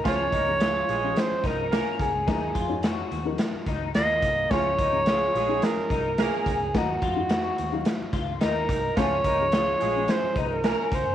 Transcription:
0.04 fingered electric bass C#2, upright piano F3 C#4 G#4, horn section F3 F4, clean electric guitar C#4, alto saxophone C#5, kick, snare, closed hi-hat
0.32 fingered electric bass C#2, horn section A#3 A#4, clean electric guitar D#4, kick, closed hi-hat
0.47 upright piano F3 C#4 G#4
0.60 horn section G#3 G#4, clean electric guitar F4, snare, closed hi-hat
0.88 fingered electric bass A#1, horn section G#3 G#4, closed hi-hat
1.03 upright piano F3 C#4 G4
1.10 upright piano G#4
1.16 alto saxophone C5, snare, closed hi-hat
1.31 muted fingered electric bass stroke
1.44 fingered electric bass C2, clean electric guitar D#4, alto saxophone A#4, kick, snare, closed hi-hat
1.71 horn section A#3 A#4, clean electric guitar C#4, snare, closed hi-hat
1.99 fingered electric bass C#2, alto saxophone G#4, kick, closed hi-hat
2.14 fingered electric bass C#2
2.27 fingered electric bass D#2, upright piano F#3 D#4 A#4, clean electric guitar D#4, kick, snare, closed hi-hat
2.55 fingered electric bass F2, clean electric guitar F4, kick, closed hi-hat
2.69 upright piano D#4 F#4 C#5
2.83 clean electric guitar F#4, snare, closed hi-hat
3.11 fingered electric bass D#2, closed hi-hat
3.25 upright piano F3 D#4 A#4
3.32 upright piano F#3
3.38 snare, closed hi-hat
3.53 muted fingered electric bass stroke
3.66 fingered electric bass C#2, clean electric guitar D#4, kick, snare, closed hi-hat
3.94 fingered electric bass D#2, clean electric guitar A#3, alto saxophone D#5, snare, closed hi-hat
4.22 fingered electric bass C2, kick, closed hi-hat
4.50 fingered electric bass C#2, upright piano F3 C#4 G#4, horn section F3 F4, clean electric guitar C#4, alto saxophone C#5, kick, snare, closed hi-hat
4.79 fingered electric bass C#2, horn section A#3 A#4, clean electric guitar D#4, kick, closed hi-hat
4.92 upright piano F3 C#4 G#4
5.06 horn section G#3 G#4, clean electric guitar F4, snare, closed hi-hat
5.34 fingered electric bass A#1, horn section G#3 G#4, closed hi-hat
5.48 upright piano F3 C#4 D#4
5.62 alto saxophone A#4, snare, closed hi-hat
5.77 muted fingered electric bass stroke
5.90 fingered electric bass C2, clean electric guitar D#4, kick, closed hi-hat
6.18 horn section A#3 A#4, clean electric guitar C#4, alto saxophone G#4, snare, closed hi-hat
6.46 fingered electric bass C#2, kick, closed hi-hat
6.60 fingered electric bass C#2
6.74 fingered electric bass D#2, upright piano F#3 D#4 A#4, clean electric guitar D#4, alto saxophone F#4, kick, snare, closed hi-hat
7.02 fingered electric bass F2, clean electric guitar F4, kick, closed hi-hat
7.16 upright piano D#3 D#4 F#4
7.29 clean electric guitar F#4, snare, closed hi-hat
7.58 fingered electric bass D#2, closed hi-hat
7.72 upright piano F#3 D#4 F5
7.85 snare, closed hi-hat
8.01 muted fingered electric bass stroke
8.13 fingered electric bass C#2, clean electric guitar F4, kick, snare, closed hi-hat
8.41 fingered electric bass D#2, clean electric guitar D#4, alto saxophone A#4, snare, closed hi-hat
8.69 fingered electric bass C2, kick, closed hi-hat
8.96 fingered electric bass C#2, horn section F3 F4, upright piano F3 C#4 G#4, clean electric guitar C#4, alto saxophone C#5, kick, snare, closed hi-hat
9.24 fingered electric bass C#2, horn section A#3 A#4, clean electric guitar D#4, kick, closed hi-hat
9.39 upright piano F3 C#4 G#4
9.52 horn section G#3 G#4, clean electric guitar F4, snare, closed hi-hat
9.80 fingered electric bass A#1, horn section G#3 G#4, closed hi-hat
9.96 upright piano F3 C#4 G#4
10.08 alto saxophone C5, snare, closed hi-hat
10.24 muted fingered electric bass stroke
10.36 fingered electric bass C2, clean electric guitar D#4, alto saxophone A#4, kick, closed hi-hat
10.63 horn section A#3 A#4, clean electric guitar C#4, snare, closed hi-hat
10.92 fingered electric bass C#2, alto saxophone C5, kick, closed hi-hat
11.06 fingered electric bass F#1

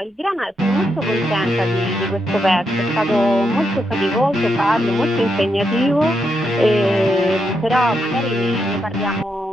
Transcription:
0.59 distorted electric guitar G2 G3
0.82 muted distorted electric guitar stroke
1.02 distorted electric guitar A#2 A#3
1.22 distorted electric guitar D#3 D#4
1.43 distorted electric guitar A#2 A#3
1.85 distorted electric guitar G2 G3
2.06 distorted electric guitar G2
2.26 distorted electric guitar G2 G3
2.48 muted distorted electric guitar stroke
2.67 distorted electric guitar A#2 A#3
2.88 distorted electric guitar D#3 D#4
3.08 distorted electric guitar A#2 A#3
3.50 distorted electric guitar G2 G3
3.72 distorted electric guitar G2
3.92 distorted electric guitar G2 G3
4.12 muted distorted electric guitar stroke
4.33 distorted electric guitar A#2 A#3
4.56 distorted electric guitar D#3 D#4
4.76 distorted electric guitar A#2 A#3
5.16 distorted electric guitar G2 G3
5.40 distorted electric guitar G2
5.60 distorted electric guitar G2 G3
5.80 muted distorted electric guitar stroke
6.01 distorted electric guitar A#2 A#3
6.22 distorted electric guitar D#3 D#4
6.43 distorted electric guitar A#2 A#3
6.84 distorted electric guitar A2 A3
7.07 distorted electric guitar F3 F4
7.28 distorted electric guitar G2 G3
7.50 muted distorted electric guitar stroke
7.70 distorted electric guitar A#2 A#3
7.92 distorted electric guitar D#3 D#4
8.11 distorted electric guitar A#2 A#3
8.53 distorted electric guitar G2 G3
8.74 distorted electric guitar G2
8.94 distorted electric guitar G2 G3
9.16 muted distorted electric guitar stroke

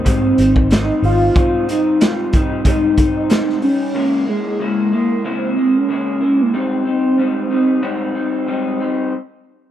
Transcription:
0.04 clean electric guitar G#2 G3 C4 D#4, fingered electric bass G#2, soft synth lead C4, kick, closed hi-hat
0.38 fingered electric bass G#1, clean electric guitar G3 C4 D#4, closed hi-hat
0.56 kick
0.70 clean electric guitar G#2 G3 C4 D#4, soft synth lead D#4, snare, closed hi-hat
1.02 fingered electric bass G#1, clean electric guitar G3 C4 D#4, soft synth lead F4, open hi-hat
1.35 clean electric guitar G#2 G3 C4 D#4, kick, closed hi-hat
1.67 clean electric guitar G3 C4 D#4, soft synth lead D#4, closed hi-hat
2.00 clean electric guitar G#2 G3 C4 D#4, soft synth lead F4, snare, closed hi-hat
2.33 clean electric guitar G3 C4 D#4, soft synth lead D#4, kick, closed hi-hat
2.65 clean electric guitar G#2 G3 C4 D#4, kick, closed hi-hat
2.97 clean electric guitar G3 C4 D#4, soft synth lead D#4, kick, closed hi-hat
3.29 clean electric guitar G#2 G3 C4 D#4, snare, closed hi-hat
3.49 snare
3.62 clean electric guitar G3 D#4, soft synth lead C#4, open hi-hat
3.95 clean electric guitar C#3 G#3 A#3 E4
4.27 clean electric guitar G#3 A#3 E4, soft synth lead G#3
4.59 clean electric guitar C#3 G#3 A#3 E4
4.92 clean electric guitar G#3 A#3 E4, soft synth lead A#3
5.24 clean electric guitar C#3 G#3 A#3 E4, soft synth lead C4
5.56 clean electric guitar G#3 A#3 E4
5.77 soft synth lead C#4
5.89 clean electric guitar C#3 G#3 A#3 E4
6.21 clean electric guitar G#3 A#3 E4
6.41 soft synth lead A#3
6.54 clean electric guitar G#2 G3 C4 D#4, soft synth lead C4
6.85 clean electric guitar G3 C4 D#4
7.18 clean electric guitar G#2 G3 C4 D#4
7.50 clean electric guitar G3 C4 D#4
7.82 clean electric guitar G#2 G3 C4 D#4
8.15 clean electric guitar G3 C4 D#4
8.47 clean electric guitar G#2 G3 C4 D#4
8.80 clean electric guitar G3 C4 D#4

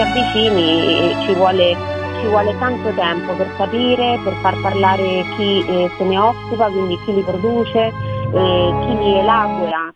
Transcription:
Already playing: double bass section A1, cello section A2, viola section C#4 E4, violin section F#5 A5
0.46 double bass section G#1, cello section G#2, viola section C#4 E4, violin section E5 A5
1.52 double bass section F#1, cello section F#2, viola section D4 F#4, violin section D5 A5
2.06 violin section B4
2.59 viola section D4 F#4, violin section A4 A5
3.72 double bass section G#1, cello section G#2, viola section E4 G#4, violin section G#4 C#6
4.92 viola section E4
6.07 double bass section G#1, cello section G#2, timpani G#2, viola section G#4, violin section C6
6.15 timpani G#2
6.23 timpani G#2
6.31 timpani G#2
6.55 timpani G#2
6.63 timpani G#2
6.72 timpani G#2
6.79 timpani G#2
6.88 timpani G#2
6.95 timpani G#2
7.03 timpani G#2
7.11 timpani G#2
7.20 timpani G#2, viola section C5
7.28 timpani G#2
7.36 timpani G#2
7.44 timpani G#2
7.52 timpani G#2
7.60 timpani G#2
7.68 timpani G#2
7.76 timpani G#2
7.84 timpani G#2
7.91 timpani G#2
8.00 timpani G#2
8.08 timpani G#2
8.15 timpani G#2
8.24 timpani G#2
8.35 double bass section C#2, timpani C#3, cello section C#3, bassoon E3, violin section G#3 C#5, french horn section G#3, viola section E4, clarinet G#4, cor anglais C#5, flute G#5
8.65 violin section C#4
8.91 violin section E4
9.17 violin section G#4
9.44 violin section E4

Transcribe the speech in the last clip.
avvicini eh, ci vuole ci vuole tanto tempo per capire, per far parlare chi eh, se ne occupa, quindi chi li produce, eh, chi li elabora,